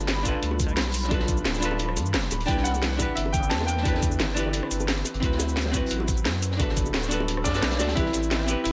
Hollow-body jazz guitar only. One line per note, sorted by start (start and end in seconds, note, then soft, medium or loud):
0.00 0.22 D4 medium
0.00 0.23 F4 medium
0.00 0.24 A4 medium
0.00 0.25 B4 medium
0.23 1.07 D4 medium
0.23 1.09 F4 medium
0.23 1.10 A4 medium
0.28 1.10 B4 medium
1.09 1.59 D4 medium
1.09 1.60 F4 medium
1.09 1.61 A4 medium
1.14 1.62 B4 medium
1.60 2.44 D4 medium
1.60 2.46 F4 medium
1.60 2.47 A4 medium
1.65 2.48 B4 medium
2.46 2.96 D4 medium
2.46 2.97 E4 medium
2.46 2.98 G4 medium
2.51 2.99 B4 medium
2.97 3.82 D4 medium
2.97 3.83 E4 medium
2.97 3.84 G4 medium
3.02 3.85 B4 loud
3.83 4.33 D4 medium
3.83 4.35 E4 medium
3.83 4.35 G4 medium
3.88 4.36 B4 medium
4.34 5.19 D4 medium
4.34 5.20 E4 medium
4.34 5.21 G4 medium
4.39 5.22 B4 medium
5.20 5.70 C4 medium
5.20 5.72 E4 medium
5.20 5.72 F#4 medium
5.25 5.73 B4 medium
5.71 6.56 C4 medium
5.71 6.57 E4 medium
5.71 6.58 F#4 medium
5.77 6.59 B4 loud
6.57 7.07 D4 medium
6.57 7.09 F#4 medium
6.57 7.10 A4 medium
6.62 7.10 B4 medium
7.09 7.51 D4 medium
7.09 7.52 F#4 medium
7.09 7.53 A4 medium
7.14 7.54 B4 medium
7.53 7.77 D4 medium
7.53 7.78 F#4 medium
7.53 7.78 A4 medium
7.53 7.78 B4 medium
7.78 7.94 D4 medium
7.78 7.95 F#4 medium
7.78 7.95 A4 medium
7.78 7.96 D5 medium
7.94 8.45 C4 medium
7.94 8.46 E4 medium
7.94 8.47 G4 medium
7.99 8.48 B4 medium
8.46 8.71 C4 medium
8.46 8.71 E4 medium
8.46 8.71 G4 medium
8.51 8.71 B4 loud